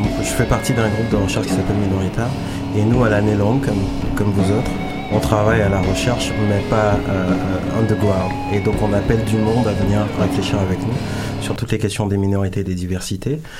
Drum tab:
CC |x---------------|----------------|x---------------|----------------|
HH |----o---o---o---|o---o---o-------|----o---o---o---|o---o---o---o---|
SD |-o------o-------|-o------o---o---|-o------o-------|-o------o-------|
T2 |----------------|--------------o-|----------------|----------------|
FT |----------------|---------------o|----------------|----------------|
BD |o-----o---------|o-----o---------|o-----o---------|o-----o---------|